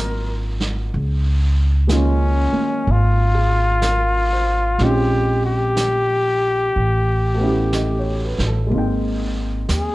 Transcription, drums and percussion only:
0, 0, Header, 1, 2, 480
1, 0, Start_track
1, 0, Tempo, 972447
1, 459, Time_signature, 4, 2, 24, 8
1, 4906, End_track
2, 0, Start_track
2, 0, Title_t, "Drums"
2, 298, Note_on_c, 9, 38, 26
2, 347, Note_off_c, 9, 38, 0
2, 454, Note_on_c, 9, 25, 36
2, 933, Note_off_c, 9, 25, 0
2, 933, Note_on_c, 9, 25, 28
2, 933, Note_on_c, 9, 38, 38
2, 933, Note_on_c, 9, 44, 42
2, 983, Note_off_c, 9, 38, 0
2, 983, Note_off_c, 9, 44, 0
2, 1407, Note_off_c, 9, 25, 0
2, 1407, Note_on_c, 9, 25, 34
2, 1884, Note_off_c, 9, 25, 0
2, 1884, Note_on_c, 9, 25, 33
2, 1884, Note_on_c, 9, 38, 37
2, 1884, Note_on_c, 9, 44, 49
2, 1934, Note_off_c, 9, 38, 0
2, 1934, Note_off_c, 9, 44, 0
2, 2364, Note_off_c, 9, 25, 0
2, 2364, Note_on_c, 9, 25, 29
2, 2364, Note_on_c, 9, 38, 25
2, 2413, Note_off_c, 9, 38, 0
2, 2845, Note_off_c, 9, 25, 0
2, 2845, Note_on_c, 9, 25, 32
2, 2845, Note_on_c, 9, 38, 35
2, 2845, Note_on_c, 9, 44, 48
2, 2895, Note_off_c, 9, 38, 0
2, 2895, Note_off_c, 9, 44, 0
2, 3332, Note_off_c, 9, 25, 0
2, 3332, Note_on_c, 9, 25, 26
2, 3814, Note_off_c, 9, 25, 0
2, 3814, Note_on_c, 9, 25, 29
2, 3814, Note_on_c, 9, 38, 37
2, 3814, Note_on_c, 9, 44, 40
2, 3863, Note_off_c, 9, 38, 0
2, 3863, Note_off_c, 9, 44, 0
2, 4140, Note_on_c, 9, 38, 24
2, 4190, Note_off_c, 9, 38, 0
2, 4298, Note_off_c, 9, 25, 0
2, 4298, Note_on_c, 9, 25, 32
2, 4781, Note_off_c, 9, 25, 0
2, 4781, Note_on_c, 9, 25, 29
2, 4781, Note_on_c, 9, 38, 37
2, 4781, Note_on_c, 9, 44, 49
2, 4831, Note_off_c, 9, 38, 0
2, 4831, Note_off_c, 9, 44, 0
2, 4906, Note_off_c, 9, 25, 0
2, 4906, End_track
0, 0, End_of_file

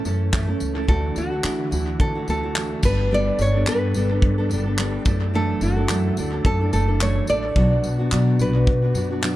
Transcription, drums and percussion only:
0, 0, Header, 1, 2, 480
1, 0, Start_track
1, 0, Key_signature, 2, "major"
1, 0, Tempo, 556070
1, 766, Time_signature, 4, 2, 24, 8
1, 8075, End_track
2, 0, Start_track
2, 0, Title_t, "Drums"
2, 44, Note_on_c, 9, 54, 61
2, 131, Note_off_c, 9, 54, 0
2, 284, Note_on_c, 9, 54, 77
2, 285, Note_on_c, 9, 36, 107
2, 289, Note_on_c, 9, 39, 119
2, 370, Note_off_c, 9, 54, 0
2, 371, Note_off_c, 9, 36, 0
2, 375, Note_off_c, 9, 39, 0
2, 520, Note_on_c, 9, 54, 65
2, 607, Note_off_c, 9, 54, 0
2, 764, Note_on_c, 9, 36, 113
2, 850, Note_off_c, 9, 36, 0
2, 1000, Note_on_c, 9, 54, 62
2, 1087, Note_off_c, 9, 54, 0
2, 1243, Note_on_c, 9, 39, 117
2, 1243, Note_on_c, 9, 54, 85
2, 1329, Note_off_c, 9, 54, 0
2, 1330, Note_off_c, 9, 39, 0
2, 1485, Note_on_c, 9, 54, 66
2, 1572, Note_off_c, 9, 54, 0
2, 1725, Note_on_c, 9, 36, 117
2, 1811, Note_off_c, 9, 36, 0
2, 1966, Note_on_c, 9, 54, 58
2, 2052, Note_off_c, 9, 54, 0
2, 2206, Note_on_c, 9, 54, 76
2, 2208, Note_on_c, 9, 39, 112
2, 2293, Note_off_c, 9, 54, 0
2, 2294, Note_off_c, 9, 39, 0
2, 2440, Note_on_c, 9, 54, 70
2, 2443, Note_on_c, 9, 49, 76
2, 2445, Note_on_c, 9, 36, 104
2, 2526, Note_off_c, 9, 54, 0
2, 2529, Note_off_c, 9, 49, 0
2, 2531, Note_off_c, 9, 36, 0
2, 2923, Note_on_c, 9, 54, 60
2, 3009, Note_off_c, 9, 54, 0
2, 3165, Note_on_c, 9, 54, 83
2, 3166, Note_on_c, 9, 39, 119
2, 3252, Note_off_c, 9, 54, 0
2, 3253, Note_off_c, 9, 39, 0
2, 3404, Note_on_c, 9, 54, 67
2, 3491, Note_off_c, 9, 54, 0
2, 3645, Note_on_c, 9, 36, 114
2, 3732, Note_off_c, 9, 36, 0
2, 3890, Note_on_c, 9, 54, 61
2, 3976, Note_off_c, 9, 54, 0
2, 4126, Note_on_c, 9, 54, 76
2, 4130, Note_on_c, 9, 39, 122
2, 4213, Note_off_c, 9, 54, 0
2, 4216, Note_off_c, 9, 39, 0
2, 4362, Note_on_c, 9, 54, 67
2, 4366, Note_on_c, 9, 36, 112
2, 4448, Note_off_c, 9, 54, 0
2, 4452, Note_off_c, 9, 36, 0
2, 4843, Note_on_c, 9, 54, 58
2, 4929, Note_off_c, 9, 54, 0
2, 5085, Note_on_c, 9, 39, 122
2, 5087, Note_on_c, 9, 54, 87
2, 5171, Note_off_c, 9, 39, 0
2, 5173, Note_off_c, 9, 54, 0
2, 5326, Note_on_c, 9, 54, 62
2, 5412, Note_off_c, 9, 54, 0
2, 5566, Note_on_c, 9, 36, 116
2, 5652, Note_off_c, 9, 36, 0
2, 5808, Note_on_c, 9, 54, 62
2, 5894, Note_off_c, 9, 54, 0
2, 6049, Note_on_c, 9, 39, 120
2, 6049, Note_on_c, 9, 54, 81
2, 6136, Note_off_c, 9, 39, 0
2, 6136, Note_off_c, 9, 54, 0
2, 6278, Note_on_c, 9, 54, 66
2, 6365, Note_off_c, 9, 54, 0
2, 6525, Note_on_c, 9, 36, 114
2, 6611, Note_off_c, 9, 36, 0
2, 6764, Note_on_c, 9, 54, 60
2, 6851, Note_off_c, 9, 54, 0
2, 7008, Note_on_c, 9, 39, 111
2, 7011, Note_on_c, 9, 54, 89
2, 7095, Note_off_c, 9, 39, 0
2, 7097, Note_off_c, 9, 54, 0
2, 7246, Note_on_c, 9, 54, 62
2, 7332, Note_off_c, 9, 54, 0
2, 7486, Note_on_c, 9, 36, 121
2, 7572, Note_off_c, 9, 36, 0
2, 7725, Note_on_c, 9, 54, 64
2, 7811, Note_off_c, 9, 54, 0
2, 7965, Note_on_c, 9, 54, 76
2, 7970, Note_on_c, 9, 39, 121
2, 8051, Note_off_c, 9, 54, 0
2, 8056, Note_off_c, 9, 39, 0
2, 8075, End_track
0, 0, End_of_file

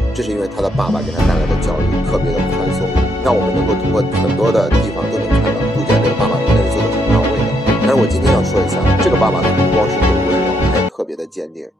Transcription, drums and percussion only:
0, 0, Header, 1, 3, 480
1, 0, Start_track
1, 0, Key_signature, 3, "minor"
1, 0, Tempo, 588813
1, 973, Time_signature, 6, 3, 24, 8
1, 8875, End_track
2, 0, Start_track
2, 0, Title_t, "Taiko and cinematic ensemble drums"
2, 2, Note_on_c, 9, 41, 64
2, 83, Note_off_c, 9, 41, 0
2, 483, Note_on_c, 9, 41, 65
2, 564, Note_off_c, 9, 41, 0
2, 606, Note_on_c, 9, 47, 68
2, 688, Note_off_c, 9, 47, 0
2, 727, Note_on_c, 9, 48, 76
2, 808, Note_off_c, 9, 48, 0
2, 844, Note_on_c, 9, 43, 73
2, 925, Note_off_c, 9, 43, 0
2, 965, Note_on_c, 9, 41, 115
2, 1046, Note_off_c, 9, 41, 0
2, 1449, Note_on_c, 9, 41, 80
2, 1531, Note_off_c, 9, 41, 0
2, 1692, Note_on_c, 9, 47, 64
2, 1773, Note_off_c, 9, 47, 0
2, 1809, Note_on_c, 9, 47, 66
2, 1891, Note_off_c, 9, 47, 0
2, 2052, Note_on_c, 9, 47, 54
2, 2134, Note_off_c, 9, 47, 0
2, 2168, Note_on_c, 9, 47, 66
2, 2250, Note_off_c, 9, 47, 0
2, 2289, Note_on_c, 9, 47, 56
2, 2371, Note_off_c, 9, 47, 0
2, 2407, Note_on_c, 9, 41, 107
2, 2489, Note_off_c, 9, 41, 0
2, 2888, Note_on_c, 9, 41, 77
2, 2969, Note_off_c, 9, 41, 0
2, 3129, Note_on_c, 9, 47, 64
2, 3211, Note_off_c, 9, 47, 0
2, 3252, Note_on_c, 9, 47, 63
2, 3334, Note_off_c, 9, 47, 0
2, 3488, Note_on_c, 9, 47, 59
2, 3569, Note_off_c, 9, 47, 0
2, 3605, Note_on_c, 9, 47, 63
2, 3687, Note_off_c, 9, 47, 0
2, 3730, Note_on_c, 9, 47, 52
2, 3811, Note_off_c, 9, 47, 0
2, 3847, Note_on_c, 9, 41, 118
2, 3929, Note_off_c, 9, 41, 0
2, 4329, Note_on_c, 9, 41, 89
2, 4411, Note_off_c, 9, 41, 0
2, 4567, Note_on_c, 9, 47, 66
2, 4648, Note_off_c, 9, 47, 0
2, 4687, Note_on_c, 9, 47, 73
2, 4769, Note_off_c, 9, 47, 0
2, 4930, Note_on_c, 9, 47, 54
2, 5011, Note_off_c, 9, 47, 0
2, 5046, Note_on_c, 9, 47, 78
2, 5127, Note_off_c, 9, 47, 0
2, 5165, Note_on_c, 9, 47, 62
2, 5246, Note_off_c, 9, 47, 0
2, 5282, Note_on_c, 9, 41, 110
2, 5364, Note_off_c, 9, 41, 0
2, 5763, Note_on_c, 9, 41, 99
2, 5844, Note_off_c, 9, 41, 0
2, 5892, Note_on_c, 9, 37, 50
2, 5974, Note_off_c, 9, 37, 0
2, 6008, Note_on_c, 9, 47, 63
2, 6090, Note_off_c, 9, 47, 0
2, 6131, Note_on_c, 9, 47, 74
2, 6213, Note_off_c, 9, 47, 0
2, 6370, Note_on_c, 9, 48, 106
2, 6452, Note_off_c, 9, 48, 0
2, 6487, Note_on_c, 9, 48, 101
2, 6569, Note_off_c, 9, 48, 0
2, 6605, Note_on_c, 9, 43, 100
2, 6687, Note_off_c, 9, 43, 0
2, 6721, Note_on_c, 9, 41, 117
2, 6802, Note_off_c, 9, 41, 0
2, 7082, Note_on_c, 9, 37, 49
2, 7163, Note_off_c, 9, 37, 0
2, 7200, Note_on_c, 9, 41, 86
2, 7282, Note_off_c, 9, 41, 0
2, 7442, Note_on_c, 9, 47, 70
2, 7524, Note_off_c, 9, 47, 0
2, 7563, Note_on_c, 9, 47, 67
2, 7645, Note_off_c, 9, 47, 0
2, 7807, Note_on_c, 9, 47, 65
2, 7889, Note_off_c, 9, 47, 0
2, 7930, Note_on_c, 9, 47, 65
2, 8011, Note_off_c, 9, 47, 0
2, 8044, Note_on_c, 9, 47, 60
2, 8126, Note_off_c, 9, 47, 0
2, 8162, Note_on_c, 9, 41, 104
2, 8244, Note_off_c, 9, 41, 0
2, 8644, Note_on_c, 9, 41, 91
2, 8726, Note_off_c, 9, 41, 0
2, 8875, End_track
3, 0, Start_track
3, 0, Title_t, "Drums"
3, 972, Note_on_c, 9, 35, 70
3, 972, Note_on_c, 9, 49, 75
3, 1053, Note_off_c, 9, 35, 0
3, 1053, Note_off_c, 9, 49, 0
3, 8875, End_track
0, 0, End_of_file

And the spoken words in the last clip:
这是因为他的爸爸给他带来的教育特别的宽松。那我们能够通过很多的地方都能看到，杜江这个爸爸真的是做的很到位的。但是我今天要说一下，这个爸爸可不光是会温柔，他也特别的坚定。